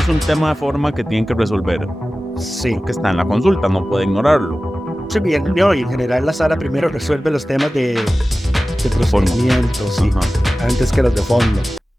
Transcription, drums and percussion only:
0.11 cross-stick, cabasa
0.21 open hi-hat, cabasa
0.35 closed hi-hat, cabasa
7.60 clap
7.97 clap
8.07 kick, closed hi-hat, crash, cabasa
8.20 cross-stick, cabasa
8.31 mid tom, open hi-hat, cabasa
8.44 closed hi-hat, cabasa
8.55 kick, cross-stick, clap, closed hi-hat, cabasa
8.68 closed hi-hat, cabasa
8.79 mid tom, open hi-hat, cabasa
8.92 cross-stick, closed hi-hat, cabasa
9.03 kick, closed hi-hat, cabasa
9.16 cabasa
9.26 cross-stick, open hi-hat, cabasa
9.39 closed hi-hat, cabasa
9.50 kick, clap, closed hi-hat, cabasa
9.62 cross-stick, cabasa
9.74 open hi-hat, cabasa
9.87 closed hi-hat, mid tom, cabasa
9.98 kick, cross-stick, closed hi-hat, cabasa
10.11 cabasa
10.22 clap, mid tom, open hi-hat, cabasa
10.34 cross-stick, closed hi-hat, mid tom, cabasa
10.45 kick, clap, closed hi-hat, cabasa
10.58 closed hi-hat, cabasa
10.69 cross-stick, mid tom, open hi-hat, cabasa
10.82 closed hi-hat, cabasa
10.93 kick, closed hi-hat, cabasa
11.05 cross-stick, cabasa
11.16 open hi-hat, cabasa
11.29 closed hi-hat, cabasa
11.40 kick, cross-stick, clap, closed hi-hat, cabasa
11.54 cabasa
11.64 open hi-hat, cabasa

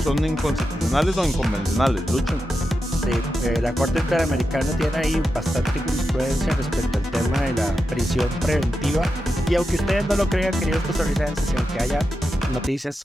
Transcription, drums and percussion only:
0.07 closed hi-hat
0.18 kick, cross-stick, closed hi-hat
0.28 closed hi-hat
0.39 clap, open hi-hat
0.49 cross-stick, closed hi-hat
0.60 kick, clap, closed hi-hat
0.70 cross-stick, closed hi-hat
0.81 open hi-hat
1.02 kick, closed hi-hat, crash
1.13 cross-stick, closed hi-hat
1.23 open hi-hat
1.34 closed hi-hat
1.44 kick, cross-stick, clap, closed hi-hat
1.55 closed hi-hat
1.65 cross-stick, open hi-hat
1.76 closed hi-hat
1.87 kick, closed hi-hat
1.97 cross-stick, closed hi-hat
2.08 open hi-hat
2.18 cross-stick, closed hi-hat
2.29 kick, clap, closed hi-hat
2.39 closed hi-hat
2.50 cross-stick, open hi-hat
2.71 kick, cross-stick, closed hi-hat
2.82 open hi-hat
2.92 open hi-hat
3.03 cross-stick, closed hi-hat
3.13 kick, clap, closed hi-hat
3.24 cross-stick, closed hi-hat
3.34 open hi-hat
3.45 closed hi-hat
3.56 kick, cross-stick, closed hi-hat
3.66 closed hi-hat
3.77 cross-stick, open hi-hat
3.87 closed hi-hat
3.98 kick, clap, closed hi-hat
4.08 cross-stick, closed hi-hat
4.19 open hi-hat
4.30 cross-stick
4.40 kick, closed hi-hat
4.51 closed hi-hat
4.61 cross-stick, open hi-hat
4.72 closed hi-hat
4.82 kick, cross-stick, clap, closed hi-hat
4.93 closed hi-hat
5.04 open hi-hat
5.14 cross-stick, closed hi-hat
5.25 kick, closed hi-hat
5.35 cross-stick, closed hi-hat
5.46 open hi-hat
5.56 closed hi-hat
5.67 kick, cross-stick, clap, closed hi-hat
5.77 closed hi-hat
5.88 cross-stick, open hi-hat
6.09 kick, closed hi-hat
6.20 cross-stick, open hi-hat
6.30 open hi-hat
6.41 cross-stick, closed hi-hat
6.51 kick, clap, closed hi-hat
6.62 closed hi-hat
6.73 cross-stick, open hi-hat
6.83 closed hi-hat
6.94 kick, cross-stick, closed hi-hat
7.04 closed hi-hat
7.15 clap, open hi-hat
7.25 cross-stick, closed hi-hat
7.36 kick, clap, closed hi-hat
7.46 cross-stick, closed hi-hat
7.57 open hi-hat
7.68 closed hi-hat
7.78 kick, closed hi-hat
7.89 cross-stick, closed hi-hat
7.99 open hi-hat
8.10 closed hi-hat
8.20 kick, cross-stick, clap, closed hi-hat
8.31 closed hi-hat
8.42 cross-stick, open hi-hat
8.52 closed hi-hat
8.63 kick, closed hi-hat
8.73 cross-stick, closed hi-hat
8.84 open hi-hat
8.94 cross-stick, closed hi-hat
9.05 kick, clap, closed hi-hat
9.15 closed hi-hat
9.26 cross-stick, open hi-hat
9.47 kick, cross-stick, closed hi-hat
9.58 open hi-hat
9.68 open hi-hat
9.79 cross-stick, closed hi-hat
9.89 kick, clap, closed hi-hat
10.00 cross-stick, closed hi-hat
10.11 open hi-hat
10.21 closed hi-hat
10.32 kick, cross-stick, closed hi-hat
10.42 closed hi-hat
10.53 cross-stick, open hi-hat
10.63 closed hi-hat
10.74 kick, clap, closed hi-hat
10.84 cross-stick, closed hi-hat
10.95 open hi-hat
11.06 cross-stick
11.16 kick, closed hi-hat
11.27 closed hi-hat
11.37 cross-stick, open hi-hat
11.48 closed hi-hat
11.58 kick, cross-stick, clap, closed hi-hat
11.69 closed hi-hat
11.80 open hi-hat
11.90 cross-stick, closed hi-hat
12.01 kick, closed hi-hat
12.11 cross-stick, closed hi-hat
12.22 open hi-hat
12.32 closed hi-hat
12.43 kick, cross-stick, clap, closed hi-hat
12.54 closed hi-hat

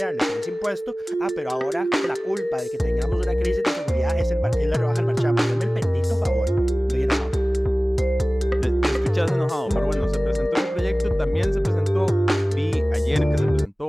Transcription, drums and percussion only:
0.21 snare, clap, closed hi-hat
0.43 closed hi-hat
0.64 closed hi-hat
1.07 closed hi-hat
1.29 closed hi-hat
1.50 closed hi-hat
1.61 cross-stick
1.72 closed hi-hat
1.93 snare, clap, closed hi-hat
2.04 cross-stick
2.15 closed hi-hat
2.37 closed hi-hat
2.58 open hi-hat
2.80 closed hi-hat
3.02 closed hi-hat
3.23 closed hi-hat
3.45 closed hi-hat
3.66 snare, clap, closed hi-hat
3.88 closed hi-hat
4.09 closed hi-hat
4.53 closed hi-hat
4.74 closed hi-hat
4.96 closed hi-hat
5.17 closed hi-hat
5.39 snare, clap, closed hi-hat
5.61 closed hi-hat
5.82 closed hi-hat
6.04 open hi-hat
6.25 closed hi-hat
6.47 closed hi-hat
6.68 closed hi-hat
6.90 closed hi-hat
7.11 snare, clap, closed hi-hat
7.33 closed hi-hat
7.55 closed hi-hat
7.98 closed hi-hat
8.20 closed hi-hat
8.41 closed hi-hat
8.52 cross-stick
8.63 closed hi-hat
8.84 snare, clap, closed hi-hat
8.95 cross-stick
9.06 closed hi-hat
9.27 closed hi-hat
9.49 open hi-hat
9.71 closed hi-hat
9.92 closed hi-hat
10.14 closed hi-hat
10.35 closed hi-hat
10.57 snare, clap, closed hi-hat
10.79 closed hi-hat
11.00 closed hi-hat
11.43 closed hi-hat
11.65 closed hi-hat
11.86 closed hi-hat
12.08 closed hi-hat
12.29 snare, clap, closed hi-hat
12.51 closed hi-hat
12.73 closed hi-hat
12.94 open hi-hat
13.16 closed hi-hat
13.38 closed hi-hat
13.59 closed hi-hat

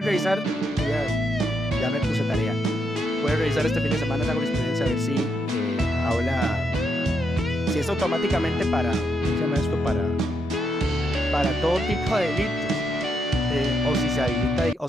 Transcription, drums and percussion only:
0.14 snare
0.46 snare
0.61 snare
0.77 kick, closed hi-hat
1.08 closed hi-hat
1.40 snare, closed hi-hat
1.71 kick, closed hi-hat
2.03 kick, closed hi-hat
2.34 kick, closed hi-hat
2.65 snare, closed hi-hat
2.96 closed hi-hat
3.28 kick, closed hi-hat
3.60 closed hi-hat
3.91 snare, closed hi-hat
4.23 kick, closed hi-hat
4.54 kick, closed hi-hat
4.86 kick, closed hi-hat
5.17 snare, closed hi-hat
5.49 closed hi-hat
5.79 kick, closed hi-hat
6.11 closed hi-hat
6.42 snare, closed hi-hat
6.74 kick, closed hi-hat
7.06 kick, closed hi-hat
7.37 kick, closed hi-hat
7.67 snare, closed hi-hat
7.99 closed hi-hat
8.30 kick, closed hi-hat
8.62 closed hi-hat
8.93 snare, closed hi-hat
9.25 kick, closed hi-hat
9.56 kick, closed hi-hat
9.87 kick, closed hi-hat
10.19 snare, closed hi-hat
10.50 closed hi-hat
10.80 kick, crash
11.13 ride
11.44 snare, ride
11.76 ride
11.91 kick
12.06 kick, ride
12.37 kick, ride
12.69 snare, ride
13.01 ride
13.32 kick, ride
13.64 ride
13.95 snare, ride
14.27 kick, ride
14.43 kick
14.58 kick, ride

